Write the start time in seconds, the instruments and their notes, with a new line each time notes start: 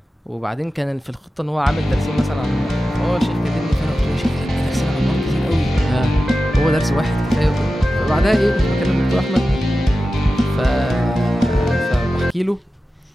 1.66 fingered electric bass G1, overdriven electric guitar G2 D3 G3 A#3, harmonium G2 D3, kick, ride
1.70 overdriven electric guitar D4
1.92 kick, ride
2.17 fingered electric bass G1, snare, ride
2.42 fingered electric bass C2, overdriven electric guitar G2 D3 G3 A#3 D4, ride
2.68 fingered electric bass A#1, overdriven electric guitar A#2 F3 A#3 D4, ride
2.94 fingered electric bass A#1, ride
3.21 fingered electric bass A#1, snare, ride
3.45 overdriven electric guitar A#2 F3 A#3 D4, ride
3.72 fingered electric bass F1, overdriven electric guitar F2 C3 F3 A3 C4, kick, ride
3.98 fingered electric bass F1, kick, ride
4.23 fingered electric bass F1, snare, ride
4.49 fingered electric bass F1, overdriven electric guitar F2 C3 F3 A3 C4, ride
4.74 fingered electric bass C2, overdriven electric guitar C3 F3 C4 F4 G4, snare
5.00 fingered electric bass C2, high tom
5.14 high tom
5.25 fingered electric bass C2, mid tom
5.51 fingered electric bass F1, overdriven electric guitar C3 F3 C4 F4 G4, floor tom
5.64 floor tom
5.76 fingered electric bass G1, overdriven electric guitar G2, tonewheel organ A#3 D4 G4 A#4, kick, crash
6.02 fingered electric bass G1, overdriven electric guitar D3, ride
6.16 kick
6.27 fingered electric bass G1, overdriven electric guitar D3, electric slide guitar C5, snare, ride
6.53 fingered electric bass C2, overdriven electric guitar G3, electric slide guitar D5, kick, ride
6.79 fingered electric bass A#1, overdriven electric guitar A#2, tonewheel organ F4, electric slide guitar A#4, ride
7.04 fingered electric bass A#1, overdriven electric guitar F3, ride
7.30 fingered electric bass G1, overdriven electric guitar D4, snare, ride
7.44 kick, snare
7.57 overdriven electric guitar F3, ride
7.81 fingered electric bass F1, overdriven electric guitar F3, tonewheel organ A3 C4 G4, electric slide guitar C5, kick, ride
8.08 overdriven electric guitar G3, electric slide guitar D5, ride
8.21 kick
8.32 fingered electric bass C2, overdriven electric guitar G3, electric slide guitar C5, snare, ride
8.58 fingered electric bass A#1, overdriven electric guitar C4, electric slide guitar A#4, kick, ride
8.84 fingered electric bass C2, overdriven electric guitar C3, tonewheel organ G3 F4, ride
9.11 overdriven electric guitar C4, ride
9.36 fingered electric bass C2, overdriven electric guitar G4, snare, ride
9.49 kick
9.61 fingered electric bass A1, overdriven electric guitar C4, ride
9.86 fingered electric bass G1, overdriven electric guitar G2, tonewheel organ G3 A#3 D4 G4, kick, ride
10.13 fingered electric bass G1, overdriven electric guitar D3, ride
10.26 kick
10.38 fingered electric bass G1, overdriven electric guitar G3, snare, ride
10.64 fingered electric bass C2, overdriven electric guitar A#3, kick, ride
10.90 fingered electric bass A#1, overdriven electric guitar A#2, tonewheel organ F3 A#3 F4, ride
11.15 fingered electric bass A#1, overdriven electric guitar A#3, ride
11.41 fingered electric bass E1, overdriven electric guitar A#4, snare, ride
11.45 electric slide guitar A4
11.55 kick
11.67 overdriven electric guitar A#3, electric slide guitar C5, ride
11.93 fingered electric bass F1, overdriven electric guitar F3, tonewheel organ A3 C4 G4, electric slide guitar D5, kick, ride
12.19 overdriven electric guitar G3, electric slide guitar C5, ride